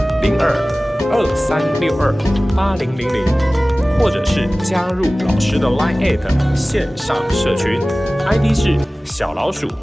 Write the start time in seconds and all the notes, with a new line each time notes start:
Already playing: A#1 D#3 A#3 G4 D#5
0.23 A#1 A#2 A#3 D4 G4, kick, cross-stick, closed hi-hat
0.28 D5
0.47 A#1, closed hi-hat
0.74 closed hi-hat
0.99 C4 F4 G#4 C5, kick, cross-stick, closed hi-hat
1.24 D2 D3, kick, closed hi-hat
1.48 C4 F4 G#4, closed hi-hat
1.53 D5
1.73 C4 F4 G#4, cross-stick, closed hi-hat
1.81 C5
2.00 G#2, kick, closed hi-hat
2.24 G1 G3 B3 F4 G#4, kick, cross-stick, closed hi-hat
2.51 D2, closed hi-hat
2.76 closed hi-hat
3.01 B4, kick, closed hi-hat
3.26 C2 C3 F3 A#3 D#4, kick, cross-stick, closed hi-hat
3.31 C5
3.52 A#4, closed hi-hat
3.77 F3 A#3 D#4, closed hi-hat
3.81 D5
4.01 G2, kick, closed hi-hat
4.27 G2 F3 A#3 D#4, kick, cross-stick, closed hi-hat
4.52 G2, closed hi-hat
4.78 closed hi-hat
5.03 F#3 B3 D#4, kick, cross-stick, closed hi-hat
5.28 G#1 G#2, kick, closed hi-hat
5.53 F#3 B3 D#4, closed hi-hat
5.79 F#3 B3 D#4, cross-stick, closed hi-hat
6.04 D#2, kick, closed hi-hat
6.29 C#2 C#3 F3 B3 D#4, kick, cross-stick, closed hi-hat
6.54 G#1, closed hi-hat
6.80 closed hi-hat
7.05 A#4, kick, closed hi-hat
7.30 F#2 F#3 A#3 F4 G#4 C5, kick, cross-stick, closed hi-hat
7.56 A#4, closed hi-hat
7.80 A#3 F4 G#4 C#5, closed hi-hat
8.06 C#2, kick, closed hi-hat
8.31 C#2 C#3 A#3 F4 G#4, kick, cross-stick, closed hi-hat
8.56 C#2 A#3 F4 G#4, closed hi-hat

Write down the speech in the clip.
零二二三六二八零零零。或者是加入老师的 Line@ 线上社群，ID 是小老鼠